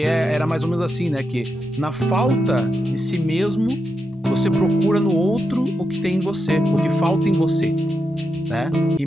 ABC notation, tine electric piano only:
X:1
M:4/4
L:1/8
Q:"Swing 16ths" 1/4=107
K:Gmix
V:1 name="Tine electric piano" clef=bass
[B,,A,G]6- [B,,A,G] [B,,A,G] | [C,G,E]6- [C,G,E] [C,G,E] | [D,G,E]6- [D,G,E] [D,G,E] | [D,F,E]6- [D,F,E] [D,F,E] |]